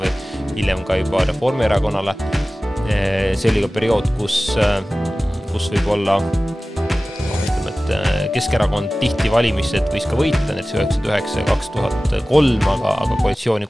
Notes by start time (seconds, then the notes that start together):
Already playing: E3 A3 D4 E4 F#4, downlifter
0.04 kick, snare, clap, closed hi-hat, shaker
0.20 closed hi-hat, shaker
0.34 C#2, shaker
0.48 closed hi-hat, shaker
0.62 D2 D4 E4 A4, kick, closed hi-hat, shaker
0.77 closed hi-hat, shaker
0.91 D2, shaker
1.05 closed hi-hat, shaker
1.19 D3, kick, snare, clap, closed hi-hat, shaker
1.34 closed hi-hat, shaker
1.48 D4 E4 A4, shaker
1.62 D2, closed hi-hat, shaker
1.76 D3, kick, closed hi-hat, shaker
1.91 closed hi-hat, shaker
2.05 shaker
2.19 D2 D4 E4 F#4, closed hi-hat, shaker
2.33 D3, kick, snare, clap, closed hi-hat, shaker
2.48 closed hi-hat, shaker
2.62 B1 D3 A3 B3 D4 F#4 A4, shaker
2.77 A1, closed hi-hat, shaker
2.91 B1, kick, closed hi-hat, shaker
3.05 closed hi-hat, shaker
3.19 B1, shaker
3.34 closed hi-hat, shaker
3.47 B2, kick, snare, clap, closed hi-hat, shaker
3.63 closed hi-hat, shaker
3.76 B3 D4 F#4, shaker
3.91 B1, closed hi-hat, shaker
4.05 B2, kick, closed hi-hat, shaker
4.19 closed hi-hat, shaker
4.34 shaker
4.48 B1 B3 D4 A4, closed hi-hat, shaker
4.62 kick, snare, clap, closed hi-hat, shaker
4.77 closed hi-hat, shaker
4.91 E2 E3 G3 B3 E4 G4, shaker
5.05 closed hi-hat, shaker
5.20 E2, kick, closed hi-hat, shaker
5.34 closed hi-hat, shaker
5.48 E2, open hi-hat, shaker
5.62 closed hi-hat, shaker
5.76 E3, kick, snare, clap, closed hi-hat, shaker
5.91 closed hi-hat, shaker
6.05 B3 E4 G4, open hi-hat, shaker
6.19 E2, closed hi-hat, shaker
6.33 E3, kick, closed hi-hat, reverse cymbal, shaker
6.48 closed hi-hat, shaker
6.62 open hi-hat, shaker
6.76 E2 B3 E4 G4, closed hi-hat, shaker
6.90 E2, kick, snare, clap, closed hi-hat, shaker
7.05 closed hi-hat, shaker
7.19 D2, open hi-hat, shaker
7.34 E2, closed hi-hat, shaker
7.48 D2 E3 A3 D4 E4 F#4 A4 F#5, kick, closed hi-hat, crash, shaker
7.62 closed hi-hat, shaker
7.77 D2 E5, open hi-hat, shaker
7.91 closed hi-hat, shaker
8.05 D3 D5, kick, snare, clap, closed hi-hat, shaker
8.20 closed hi-hat, shaker
8.34 F#5, open hi-hat, shaker
8.48 D2, closed hi-hat, shaker
8.62 D3 D5, kick, closed hi-hat, shaker
8.77 closed hi-hat, shaker
8.90 D4 E4 F#4 A4 C#5, open hi-hat, shaker
9.05 D2, closed hi-hat, shaker
9.19 E5, kick, snare, clap, closed hi-hat, shaker
9.34 closed hi-hat, shaker
9.48 C#2 C#5, open hi-hat, shaker
9.62 closed hi-hat, shaker
9.76 D2 D4 E4 F#4 A4 D5, kick, closed hi-hat, shaker
9.91 closed hi-hat, shaker
10.05 D2, open hi-hat, shaker
10.19 closed hi-hat, shaker
10.33 D3 E5, kick, snare, clap, closed hi-hat, shaker
10.48 closed hi-hat, shaker
10.62 open hi-hat, shaker
10.76 D2, closed hi-hat, shaker
10.91 D3 A5, kick, closed hi-hat, shaker
11.05 closed hi-hat, shaker
11.19 D4 E4 F#4 B4, open hi-hat, shaker
11.33 D2, closed hi-hat, shaker
11.47 D3, kick, snare, clap, closed hi-hat, shaker
11.62 closed hi-hat, shaker
11.76 B1 D3 B3 D4 F#4 A4, open hi-hat, shaker
11.91 A1, closed hi-hat, shaker
12.05 B1, kick, closed hi-hat, shaker
12.19 closed hi-hat, shaker
12.33 B1, open hi-hat, shaker
12.48 closed hi-hat, shaker
12.61 B2 A5, kick, snare, clap, closed hi-hat, shaker
12.77 closed hi-hat, shaker
12.91 open hi-hat, shaker
13.05 B1, closed hi-hat, shaker
13.19 B2 F#5, kick, closed hi-hat, shaker